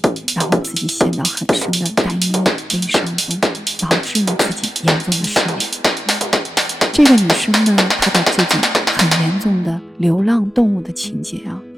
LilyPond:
\new DrumStaff \with { instrumentName = "Drums" } \drummode { \time 4/4 \tempo 4 = 124 <hh bd>16 hh16 hho16 <hh toml>16 <hh bd>16 hh16 hho16 hh16 <hh bd>16 hh16 hho16 hh16 <hh bd>16 <hh toml>16 hho16 hh16 | <hh bd sn>16 hh16 hho16 <hh toml>16 <hh bd sn>16 hh16 hho16 hh16 <hh bd sn>16 hh16 hho16 hh16 <hh bd sn>16 hh16 hho16 hh16 | <hh bd sn>16 hh16 hho16 <hh toml>16 <hh bd sn>16 hh16 hho16 hh16 <hh bd sn>16 hh16 hho16 hh16 <hh bd sn>16 <hh toml>16 hho16 hh16 | <hh bd sn>16 hh16 <hho sn>16 <hh toml>16 <hh bd sn>16 hh16 <hho sn>16 hh16 <hh bd sn>16 hh16 <hho sn>16 hh16 <hh bd sn>16 hh16 <hho sn>16 hh16 |
<hh bd sn>16 <hh sn>16 <hho sn>16 <hh sn toml>16 <hh bd sn>16 <hh sn>16 <hho sn>16 <hh sn>16 <hh bd sn>16 <hh sn>16 <hho sn>16 <hh sn>16 r4 | }